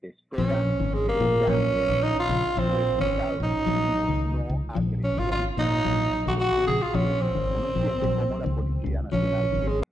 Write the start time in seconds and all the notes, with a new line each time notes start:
0.38 A#1 F3 C#4
0.79 G#1 D#3
0.94 G#3
1.09 A#3
1.20 A#2 F3
1.47 A#1 F#3 C#4
1.89 A#1 D#3
2.04 D#4
2.19 F4
2.29 A#1 C#3
2.57 A#1 F3 C4
2.99 G#1 D#3 C#4
3.40 A#1 D#4
3.66 A#1 F#3
4.08 C#2 D#3
4.49 C#2
4.75 A#1 F3
5.04 C#4
5.17 G#1 D#3 F4
5.31 F4
5.57 A#2 F3 D#4
5.84 A#1 F#3
6.26 A#1 D#3 F#4
6.40 F#4
6.67 A#1 C#3 G#4
6.82 F4
6.94 A#1 F3 C#4
7.21 C4
7.35 G#1 D#3
7.75 A#1 F3
8.02 A#1 F#3
8.44 C#2 D#3
8.84 C#2 C#3
9.12 A#1 F3 C#4
9.52 G#1 D#3
9.68 G#3